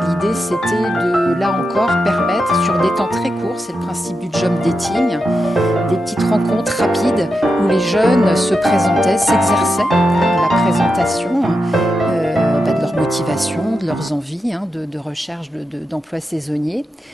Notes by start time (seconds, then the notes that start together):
Already playing: D#5 D#6
0.00 F2
0.20 D5 D6
0.33 F3 C4 A4
0.51 C5 C6
0.63 A#2 A5 A6
0.84 G5 G6
0.95 F3 D4 A#4 F5 F6
1.14 E5 E6
1.26 C3
1.44 D5 D6
1.57 A#3 C4 G4
1.75 C5 C6
1.88 F2 F5 F6
2.07 D#5 D#6
2.18 A#3 D4 F4 D5 D6
2.39 C5 C6
2.49 F2 D5 D6
2.68 D#5 D#6
2.79 A3 C4 F4 C5 C6
2.98 A4 A5
3.10 A#2 A#4 A#5
3.41 A#3 D4 F4
3.73 F2
4.04 A#3 D4 F4
4.34 A#1 A#2 F4 A#4 D5
4.61 F5
4.65 F1 F2
4.84 G5
4.95 A#3 D4 F4 A#4 D5 F5
5.21 D#5
5.25 A#1 A#2
5.44 D5
5.56 A1 A2 F4 A4 C5
5.76 A4 C5 F5
5.88 F3 C4 F4
6.17 A#1 A#2
6.49 F3 A#3 D4 D5
6.67 C5
6.79 G1 G2 F4 G4 A#4
7.05 D5
7.10 F3 A#3 D4
7.31 D#5
7.42 D2 D3 G4 A#4 D5
7.69 F3 C5
7.74 A#3 D4
7.93 A#4
8.03 F#1 F#2 D4 F#4 A4
8.23 F#4 A4 D5
8.35 A3 D4
8.53 D#5
8.65 G1 G2 G5
8.84 F5
8.96 G3 A#3 D4 A#4 D5 G5
9.22 G5
9.28 G1 G2 E5 G5 A#5
9.48 G5 A#5 D6
9.60 G3 C4 E4
9.78 C6
9.90 F1 F2 C5 F5 A5
10.15 A#5
10.21 A3 C4 F4 C5 F5 A5
10.38 C6
10.50 A#1 A#2 D5 F5 A#5
10.75 A5
10.80 F1 F2 G5
11.00 A#4 D5 F5
11.11 F3 D4 F4
11.43 A#1 A#2
11.73 A1 A2 F4 A4 C5
12.00 E5
12.06 A3 C4 F4
12.24 F5
12.35 A#1 A#2 E5
12.54 D5
12.68 G3 A#3 D4 E5
12.93 C3 C5 D5
12.98 C2 E4 G4
13.28 G1 G2
13.57 G3 E4
13.90 C2 C3